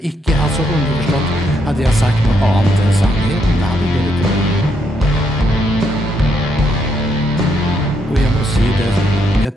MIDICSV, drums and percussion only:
0, 0, Header, 1, 2, 480
1, 0, Start_track
1, 0, Key_signature, -1, "minor"
1, 0, Tempo, 788436
1, 172, Time_signature, 4, 2, 24, 8
1, 5757, End_track
2, 0, Start_track
2, 0, Title_t, "Drums"
2, 169, Note_on_c, 9, 36, 99
2, 170, Note_on_c, 9, 46, 62
2, 230, Note_off_c, 9, 36, 0
2, 231, Note_off_c, 9, 46, 0
2, 646, Note_on_c, 9, 46, 56
2, 660, Note_on_c, 9, 38, 106
2, 707, Note_off_c, 9, 46, 0
2, 721, Note_off_c, 9, 38, 0
2, 1131, Note_on_c, 9, 36, 111
2, 1132, Note_on_c, 9, 46, 66
2, 1192, Note_off_c, 9, 36, 0
2, 1192, Note_off_c, 9, 46, 0
2, 1370, Note_on_c, 9, 36, 103
2, 1431, Note_off_c, 9, 36, 0
2, 1608, Note_on_c, 9, 46, 60
2, 1622, Note_on_c, 9, 38, 114
2, 1669, Note_off_c, 9, 46, 0
2, 1683, Note_off_c, 9, 38, 0
2, 1850, Note_on_c, 9, 36, 108
2, 1911, Note_off_c, 9, 36, 0
2, 2088, Note_on_c, 9, 46, 58
2, 2090, Note_on_c, 9, 36, 106
2, 2149, Note_off_c, 9, 46, 0
2, 2151, Note_off_c, 9, 36, 0
2, 2572, Note_on_c, 9, 46, 63
2, 2586, Note_on_c, 9, 38, 107
2, 2633, Note_off_c, 9, 46, 0
2, 2647, Note_off_c, 9, 38, 0
2, 3052, Note_on_c, 9, 36, 106
2, 3055, Note_on_c, 9, 46, 59
2, 3113, Note_off_c, 9, 36, 0
2, 3116, Note_off_c, 9, 46, 0
2, 3292, Note_on_c, 9, 36, 102
2, 3353, Note_off_c, 9, 36, 0
2, 3532, Note_on_c, 9, 46, 56
2, 3546, Note_on_c, 9, 38, 120
2, 3593, Note_off_c, 9, 46, 0
2, 3607, Note_off_c, 9, 38, 0
2, 3772, Note_on_c, 9, 36, 107
2, 3833, Note_off_c, 9, 36, 0
2, 4010, Note_on_c, 9, 36, 98
2, 4010, Note_on_c, 9, 46, 64
2, 4071, Note_off_c, 9, 36, 0
2, 4071, Note_off_c, 9, 46, 0
2, 4488, Note_on_c, 9, 46, 60
2, 4502, Note_on_c, 9, 38, 110
2, 4549, Note_off_c, 9, 46, 0
2, 4563, Note_off_c, 9, 38, 0
2, 4969, Note_on_c, 9, 46, 60
2, 4970, Note_on_c, 9, 36, 114
2, 5030, Note_off_c, 9, 46, 0
2, 5031, Note_off_c, 9, 36, 0
2, 5210, Note_on_c, 9, 36, 97
2, 5271, Note_off_c, 9, 36, 0
2, 5448, Note_on_c, 9, 46, 65
2, 5462, Note_on_c, 9, 38, 112
2, 5509, Note_off_c, 9, 46, 0
2, 5523, Note_off_c, 9, 38, 0
2, 5692, Note_on_c, 9, 36, 111
2, 5752, Note_off_c, 9, 36, 0
2, 5757, End_track
0, 0, End_of_file